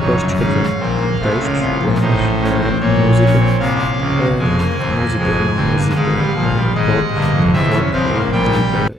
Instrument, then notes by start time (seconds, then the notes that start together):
pipe organ
0.00 F1 F2 D#4 C#5
0.20 F#1 F#2
0.40 G#1 G#2 C#4 F5
0.80 A#1 A#2 C4
1.00 A#3
1.20 C2 C3 A3
1.40 C#2 C#3
1.60 C2 C3 F4
1.80 A#1 A#2
2.00 A1 A2 D#4 C5
2.41 C#4
2.61 C4
2.81 A#1 A#2 A#3 C#5
3.20 C#4
3.40 C4
3.59 C2 C3 A#3 F5
3.99 C#2 C#3
4.39 F1 F2 G#3 G#5
4.59 A#3
4.79 D#1 D#2 C4
4.99 A#3
5.18 F1 F2 G#3
5.56 G1 G2 C4
5.76 A#3
5.95 G#1 G#2 G#3 F5
6.15 G3
6.35 A#1 A#2 F3
6.56 G3
6.75 G#1 G#2 G#3 D#5
7.14 G1 G2 A#3
7.34 F1 F2
7.53 E1 E2 C4 E5
7.74 C#4
7.93 C2 C3 C4 F5
8.13 A#3
8.32 A#1 A#2 G3 G5
8.71 G#1 G#2